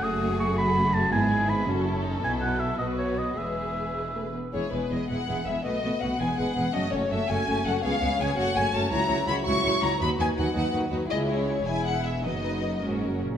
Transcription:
X:1
M:6/8
L:1/8
Q:3/8=109
K:E
V:1 name="Oboe"
d'2 c' b2 a | g2 b z3 | g f e d c d | e4- e z |
z6 | z6 | z6 | z6 |
[K:B] z6 | z6 | z6 | z6 |]
V:2 name="Violin section"
G6 | G3 A3- | A3 B3 | B4- B z |
c B d f2 e | d2 f g f2 | d c e g2 f | ^e2 g f g a |
[K:B] a2 b c'2 a | b g f f z2 | d c2 g f e | d3 z3 |]
V:3 name="Violin section"
F6 | E3 F E D | E3 F3 | G4- G z |
[EG] [EG] [EG] [EG] [EG] [EG] | [FB] [FB] [FB] [GB] [GB] [GB] | [FA] [FA] [FA] [FA] [FA] [FA] | [Gc] [Gc] [Gc] [Fc] [Fc] [Fc] |
[K:B] [Fc] [Fc] [Fc] [Fc] [Fc] [Fc] | [FB] [FB] [FB] [FB] [FB] [FB] | [EG]3 [EG]3 | [FB]3 [FA]2 z |]
V:4 name="Viola section"
A,6 | B,3 C3 | B,3 B,3 | G,3 G, A, B, |
[G,B,] [G,B,] [G,B,] [G,B,] [G,B,] [G,B,] | [A,B,] [A,B,] [A,B,] [G,B,] [G,B,] [G,B,] | [A,C] [A,C] [A,C] [A,C] [A,C] [A,C] | [B,C] [B,C] [B,C] [A,C] [A,C] [A,C] |
[K:B] [F,E] [F,E] [F,E] [F,E] [F,E] [F,E] | [F,D] [F,D] [F,D] [F,D] [F,D] [F,D] | [G,E]3 [G,E]3 | [F,D]3 [F,C]2 z |]
V:5 name="Cello section" clef=bass
F,,6 | G,,3 F,,3 | B,,3 B,,3 | E,,4- E,, z |
E,, E,, E,, E,, E,, E,, | B,, B,, B,, E,, E,, E,, | F,, F,, F,, F,, F,, F,, | C,, C,, C,, F,, F,, F,, |
[K:B] C,, C,, C,, C,, C,, C,, | D,, D,, D,, D,, D,, D,, | C,,3 E,,3 | F,,3 G,, F,, A,, |]
V:6 name="Double bass section" clef=bass
F,,,6 | G,,,3 F,,,3 | B,,,3 B,,,3 | E,,,4- E,,, z |
E,,, E,,, E,,, E,,, E,,, E,,, | B,,, B,,, B,,, E,,, E,,, E,,, | F,,, F,,, F,,, F,,, F,,, F,,, | C,, C,, C,, F,,, F,,, F,,, |
[K:B] C,, C,, C,, C,, C,, C,, | D,, D,, D,, D,, D,, D,, | C,,3 E,,,3 | F,,,3 F,,,2 z |]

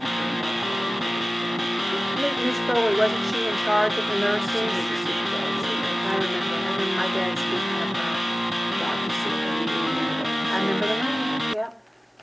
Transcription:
X:1
M:4/4
L:1/8
Q:"Swing" 1/4=104
K:Eb
V:1 name="Overdriven electric guitar" clef=bass
[B,,F,] [B,,F,] [B,,G,] [B,,F,] [B,,F,] [B,,F,] [B,,G,] [B,,F,] | [B,,F,] [B,,F,] [B,,G,] [B,,F,] [B,,F,] [B,,F,] [B,,G,] [B,,F,] | [B,,F,] [B,,F,] [B,,G,] [B,,F,] [B,,F,] [B,,F,] [B,,G,] [B,,F,] | [B,,F,] [B,,F,] [B,,G,] [B,,F,] [B,,F,] [B,,F,] [B,,G,] [B,,F,] |
[E,B,] [E,B,] [E,C] [E,B,] [E,B,] [E,B,] [E,C] [E,B,] |]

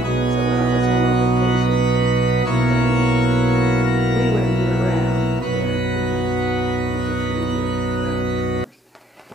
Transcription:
X:1
M:3/4
L:1/8
Q:1/4=61
K:B
V:1 name="Pipe organ"
G2 F2 B2 | c3 A z2 | [B,,,F,,F,B,DFB]6 |]
V:2 name="Pipe organ" clef=bass
[B,,,B,,F,B,D]6 | [B,,,B,,F,A,E]6 | z6 |]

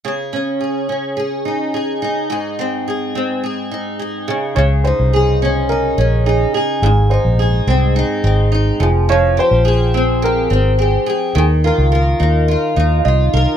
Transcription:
X:1
M:4/4
L:1/16
Q:1/4=106
K:Dblyd
V:1 name="Upright piano"
z16 | z12 z2 A2 | d2 c6 B4 A2 A2 | A2 c8 z4 A2 |
d2 c6 B4 A2 A2 | A2 B8 z3/2 f/2 e4 |]
V:2 name="Steel-string acoustic guitar"
[D,A]2 D2 A2 D2 A2 E2 A2 E2 | [A,,A]2 C2 A2 C2 A2 E2 A2 D,2 | D,2 E2 A2 D2 E2 D2 E2 A2 | A,,2 E2 A2 C2 E2 C2 E2 F,2 |
F,2 G2 A2 C2 G2 C2 G2 A2 | E,2 F2 B2 E2 F2 E2 F2 B2 |]
V:3 name="Fingered electric bass" clef=bass
z16 | z16 | D,,3 C,,6- C,, B,,,4 z2 | A,,,3 B,,,3 C,,3 z A,,,4 F,,,2- |
F,,,3 B,,,6- B,,, A,,,4 z2 | E,,3 D,,3 E,,3 z E,,2 C,,2 C,, z |]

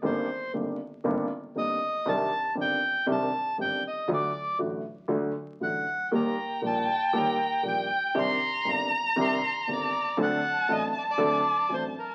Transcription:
X:1
M:4/4
L:1/16
Q:1/4=119
K:Eblyd
V:1 name="Violin"
z16 | z16 | z16 | g16 |
b16 | a16 |]
V:2 name="Bandoneon"
c4 z8 e4 | a4 g4 a4 g2 e2 | d4 z8 ^f4 | b4 a4 b4 g4 |
c'4 b4 c'4 d4 | ^f4 e2 d d4- d c2 B2 |]
V:3 name="Grand piano" clef=bass
[G,,,G,,E,B,CG]2 z2 [G,,,G,,E,B,CG]2 z2 [G,,,G,,E,B,CG]2 z2 [G,,,G,,E,B,CG]2 z2 | [C,,C,E,CDG]2 z2 [G,,,G,,E,CDG]2 z2 [C,,C,E,CDG]2 z2 [G,,,G,,E,CDG]2 z2 | [D,,D,^F,A,^F]2 z2 [A,,,A,,D,F,A,F]2 z2 [D,,D,F,A,F]2 z2 [A,,,A,,D,F,A,F]2 z2 | [E,,E,G,B,G]2 z2 [B,,,B,,E,G,B,G]2 z2 [E,,E,G,B,G]2 z2 [B,,,B,,E,G,B,G]2 z2 |
[C,,C,E,CDG]2 z2 [G,,,G,,E,CDG]2 z2 [C,,C,E,CDG]2 z2 [G,,,G,,E,CDG]2 z2 | [D,,D,^F,CDA]2 z2 [A,,,A,,F,CDA]2 z2 [D,,D,F,CDA]2 z2 [A,,,A,,F,CDA]2 z2 |]
V:4 name="Double bass" clef=bass
G,,,2 z2 G,,,2 z2 G,,,2 z2 G,,,2 z2 | C,,2 z2 G,,,2 z2 C,,2 z2 G,,,2 z2 | D,,2 z2 A,,,2 z2 D,,2 z2 A,,,2 z2 | E,,2 z2 B,,,2 z2 E,,2 z2 B,,,2 z2 |
C,,2 z2 G,,,2 z2 C,,2 z2 G,,,2 z2 | D,,2 z2 A,,,2 z2 D,,2 z2 A,,,2 z2 |]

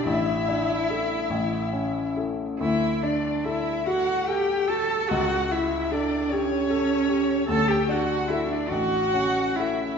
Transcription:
X:1
M:6/8
L:1/16
Q:3/8=48
K:D
V:1 name="Violin"
e8- e2 z2 | e2 d2 e2 f2 g2 a2 | f2 e2 d2 c6 | a g f2 e d f4 e2 |]
V:2 name="Cello"
E8- E2 z2 | E2 D2 E2 F2 G2 A2 | F2 E2 D2 C6 | A G F2 E D F4 E2 |]
V:3 name="Grand piano"
A,,,2 D2 [EA]2 A,,,2 C2 [EA]2 | D,,2 D2 A2 F2 A2 F2 | C,,2 E2 A2 G2 A2 G2 | D,,2 D2 [FA]2 A,,,2 C2 [EA]2 |]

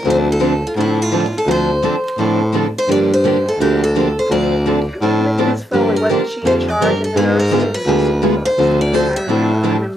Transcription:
X:1
M:4/4
L:1/16
Q:"Swing" 1/4=169
K:Dm
V:1 name="Steel-string acoustic guitar"
c2 A4 F2 E2 F4 A2 | c12 z2 c2 | d2 c4 A2 G2 A4 c2 | d12 z4 |
z2 B6 c2 d2 B2 A2 | ^G2 B4 =B8 c2- | c2 d2 c2 e8- e2 |]
V:2 name="Steel-string acoustic guitar"
[D,F,CDA]2 z2 [D,F,CDA] z3 [D,F,CDA]2 z2 [D,F,CDA] z3 | [D,F,CDA]2 z2 [D,F,CDA] z3 [D,F,CDA]2 z2 [D,F,CDA] z3 | [D,F,B,DG]2 z2 [D,F,B,DG] z3 [D,F,B,DG]2 z2 [D,F,B,DG] z3 | [D,F,CDA]2 z2 [D,F,CDA] z3 [D,F,CDA]2 z2 [D,F,CDA] z3 |
[D,F,B,DG]2 z2 [D,F,B,DG] z3 [D,F,B,DG]2 z2 [D,F,B,DG] z3 | [D,^G,=B,^E^G]2 z2 [D,G,B,EG] z3 [D,G,B,EG]2 z2 [D,G,B,EG] z3 | [D,F,CDA]2 z2 [D,F,CDA] z3 [D,F,CDA]2 z2 [D,F,CDA] z3 |]
V:3 name="Steel-string acoustic guitar"
[D,F,CDA]2 z2 [D,F,CDA] z3 [D,F,CDA]2 z2 [D,F,CDA] z3 | [D,F,CDA]2 z2 [D,F,CDA] z3 [D,F,CDA]2 z2 [D,F,CDA] z3 | [D,F,B,DG]2 z2 [D,F,B,DG] z3 [D,F,B,DG]2 z2 [D,F,B,DG] z3 | [D,F,CDA]2 z2 [D,F,CDA] z3 [D,F,CDA]2 z2 [D,F,CDA] z3 |
[D,F,B,DG]2 z2 [D,F,B,DG] z3 [D,F,B,DG]2 z2 [D,F,B,DG] z3 | [D,^G,=B,^E^G]2 z2 [D,G,B,EG] z3 [D,G,B,EG]2 z2 [D,G,B,EG] z3 | [D,F,CDA]2 z2 [D,F,CDA] z3 [D,F,CDA]2 z2 [D,F,CDA] z3 |]
V:4 name="Baritone saxophone" clef=bass
D,,8 A,,8 | D,,4- D,, z3 A,,8 | G,,8 D,,8 | D,,8 A,,8 |
G,,4- G,, z3 F,,4 G,,4 | ^G,,8 D,,8 | D,,8 A,,8 |]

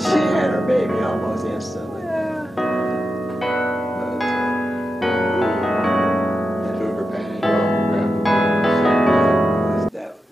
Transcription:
X:1
M:3/4
L:1/16
Q:1/4=73
K:F#mix
V:1 name="Church bells"
[Fd]4 [Fc]6 z2 | [Fd]4 [Bf]4 [Bg]4 | [Af]2 [Ge] [Fd] [Fc]6 z2 | [Ge]4 [Bg]2 [Ge] [Fd] [Ec]4 |]
V:2 name="Church bells"
[F,A,]4 [F,A,]8 | B,4 [B,F]8 | [F,A,F]4 [F,A,]8 | [G,B,E]4 [G,B,E]4 [F,A,]4 |]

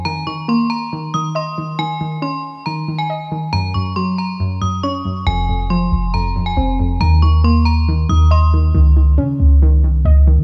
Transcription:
X:1
M:4/4
L:1/16
Q:1/4=138
K:Fphr
V:1 name="Synth bell"
b2 d'2 c'2 b4 e'2 c'4 | a4 c'4 b3 a4- a | b2 d'2 c'2 b2 z2 e'2 d'4 | a4 c'4 b3 a4- a |
b2 d'2 c'2 b4 e'2 c'4 | z16 |]
V:2 name="Synth pluck" clef=bass
E,2 E,2 B,4 E,2 E,2 e2 E,2 | E,2 E,2 D4 E,2 E,2 e2 E,2 | G,,2 G,,2 G,4 G,,2 G,,2 D2 G,,2 | F,,2 F,,2 F,4 F,,2 F,,2 C2 F,,2 |
E,2 E,2 B,4 E,2 E,2 e2 E,2 | E,2 E,2 D4 E,2 E,2 e2 E,2 |]
V:3 name="808-style bass" clef=bass
z16 | z16 | z16 | F,,,6 F,,,4 E,,,2 F,,,4 |
E,,8- E,,2 E,,6 | D,,4 D,2 D,,4 C,,2 D,,3 F, |]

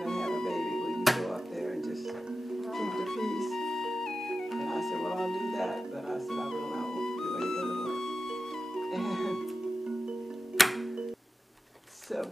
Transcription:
X:1
M:5/4
L:1/16
Q:1/4=135
K:B
V:1 name="Flute"
c'2 b2 a6 z8 z2 | z4 b3 c' b3 a4- a g3 f | a6 a6 z4 c'2 b2- | b4 d'2 e'2 d'2 c'6 b2 a2 |
c'4 z16 |]
V:2 name="Kalimba"
A,2 F2 E2 F2 A,2 A2 C2 F2 A,2 A2 | B,2 F2 D2 F2 B,2 F2 D2 A2 D2 F2 | A,2 F2 E2 F2 A,2 A2 C2 F2 A,2 A2 | B,2 F2 D2 F2 B,2 F2 D2 A2 D2 F2 |
A,2 F2 E2 F2 A,2 A2 C2 F2 A,2 A2 |]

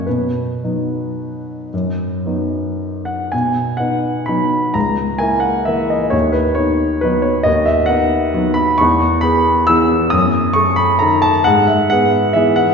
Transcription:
X:1
M:3/4
L:1/8
Q:1/4=132
K:B
V:1 name="Grand piano"
B6- | B4- B f | g2 f2 b2 | a2 g f e d |
c B c2 B c | d e f3 b | c'2 b2 e'2 | d'2 c' b a =a |
f e f2 e f |]
V:2 name="Grand piano"
B,,2 [F,B,D]4 | F,,2 [F,B,D]4 | B,,2 [B,D]2 [F,B,D]2 | C,,2 [A,E]2 [E,A,E]2 |
D,,2 [B,D]2 [F,B,D]2 | D,,2 [B,D]2 [F,B,D]2 | E,,2 [B,G]2 [E,B,G]2 | F,,2 [=A,=A]2 [D,A,A]2 |
G,,2 [B,G]2 [E,B,G]2 |]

